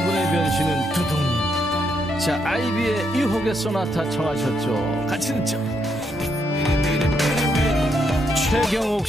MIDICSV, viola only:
0, 0, Header, 1, 2, 480
1, 0, Start_track
1, 0, Key_signature, -1, "minor"
1, 0, Tempo, 756620
1, 573, Time_signature, 3, 2, 24, 8
1, 1066, Tempo, 821918
1, 1546, Tempo, 869565
1, 2026, Tempo, 909091
1, 3466, Tempo, 797872
1, 5005, End_track
2, 0, Start_track
2, 0, Title_t, "Viola"
2, 0, Program_c, 0, 41
2, 0, Note_on_c, 0, 61, 49
2, 325, Note_off_c, 0, 61, 0
2, 338, Note_on_c, 0, 61, 40
2, 570, Note_off_c, 0, 61, 0
2, 824, Note_on_c, 0, 62, 40
2, 1297, Note_off_c, 0, 62, 0
2, 1309, Note_on_c, 0, 62, 40
2, 1544, Note_off_c, 0, 62, 0
2, 1553, Note_on_c, 0, 64, 35
2, 1779, Note_off_c, 0, 64, 0
2, 1788, Note_on_c, 0, 64, 36
2, 2025, Note_off_c, 0, 64, 0
2, 2267, Note_on_c, 0, 62, 33
2, 2736, Note_off_c, 0, 62, 0
2, 2749, Note_on_c, 0, 62, 33
2, 2987, Note_off_c, 0, 62, 0
2, 2993, Note_on_c, 0, 61, 30
2, 3233, Note_off_c, 0, 61, 0
2, 3239, Note_on_c, 0, 61, 34
2, 3459, Note_off_c, 0, 61, 0
2, 3462, Note_on_c, 0, 53, 49
2, 3709, Note_on_c, 0, 55, 45
2, 3718, Note_off_c, 0, 53, 0
2, 3952, Note_on_c, 0, 57, 47
2, 3961, Note_off_c, 0, 55, 0
2, 4197, Note_on_c, 0, 58, 46
2, 4206, Note_off_c, 0, 57, 0
2, 4435, Note_off_c, 0, 58, 0
2, 4445, Note_on_c, 0, 60, 44
2, 4903, Note_off_c, 0, 60, 0
2, 4914, Note_on_c, 0, 62, 47
2, 5005, Note_off_c, 0, 62, 0
2, 5005, End_track
0, 0, End_of_file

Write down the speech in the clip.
분의 변신은 두둥. 자 아이비의 유혹의 소나타 청하셨죠. 같이 듣죠. 최경옥